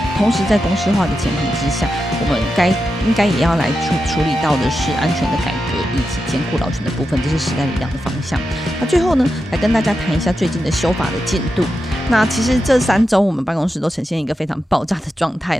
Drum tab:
CC |--------|x-------|--------|x-------|
HH |o-o-o-o-|--o-o-o-|o-o-o-o-|--o-o-o-|
SD |--o---o-|--o---o-|--o---o-|--o---o-|
T2 |--------|--------|--------|--------|
FT |--------|--------|--------|--------|
BD |o--oo--o|o--oo--o|o--oo--o|---oo--o|

CC |--------|xxxxxxxx|xxxxxxxx|xxxxxxxx|
HH |o-o-----|--------|--------|--------|
SD |--o-o---|--o---o-|--o---o-|--o---o-|
T2 |------o-|--------|--------|--------|
FT |-------o|--------|--------|--------|
BD |o--oo---|oo--oo--|oo--oo--|oo--oo--|

CC |xxxxxxxx|xxxxxxxx|xxxxxxxx|
HH |--------|--------|--------|
SD |--o---o-|--o---o-|--o---o-|
T2 |--------|--------|--------|
FT |--------|--------|--------|
BD |oo--oo--|oo--oo--|oo--oo--|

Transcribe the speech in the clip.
同时，在公司化的前提之下，我们该。应该也要来处处理到的是安全的改革以及兼顾劳权的部分，这是时代力量的方向。那最后呢，来跟大家谈一下最近的修法的进度。那其实这三周我们办公室都呈现一个非常爆炸的状态。